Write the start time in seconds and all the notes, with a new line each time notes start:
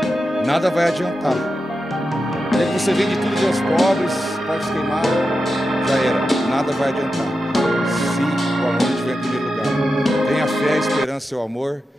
Already playing: D#4
0.02 D#2 D#3 G#3 B3 C4 D#4 G#4 C5, kick, closed hi-hat
0.10 C4
0.44 closed hi-hat
0.87 cross-stick, closed hi-hat
1.27 D#2 D#3 F#3 A#3 C#4 D#4 F4 A#4, snare
1.34 G3 G4
1.70 F5
1.91 G5, mid tom
2.12 A#5, mid tom
2.33 floor tom
2.52 G#1 G#2 C3 G#3 A#3 D#4 G4 C5, kick, crash, tambourine
2.87 G4
2.94 G#4, closed hi-hat, tambourine
3.36 C5, closed hi-hat, tambourine
3.77 C3 D#3 G#3 A#3 D#4 G4 A#4 D5, snare, closed hi-hat, tambourine
3.85 D#5
4.21 snare, closed hi-hat
4.62 E1, closed hi-hat
5.02 F1 D#3 G3 A3 C4 D#4 F4 A4 B4, kick, closed hi-hat, tambourine
5.11 C5
5.46 closed hi-hat, tambourine
5.87 snare, closed hi-hat, tambourine
6.29 A3 C4 D#4 F4 G4 A4, snare, closed hi-hat, tambourine
6.72 D#3 G3 A3, closed hi-hat
7.13 A1, closed hi-hat
7.54 A#1 A#2 C#3 G#3 C#4 F4 G#4 A#4 C5, kick, closed hi-hat, tambourine
7.63 A#4
7.96 closed hi-hat, tambourine
8.38 closed hi-hat, tambourine
8.79 G#3 C#4 F4 G#4 D#5, snare, closed hi-hat, tambourine
9.23 snare, closed hi-hat
9.64 D2 C3 C#3 G#3 C#5, closed hi-hat
10.05 D#2 D#3 G#3 C4 D#4 G#4 B4 C5, kick, closed hi-hat, tambourine
10.14 C5
10.47 closed hi-hat, tambourine
10.89 snare, closed hi-hat, tambourine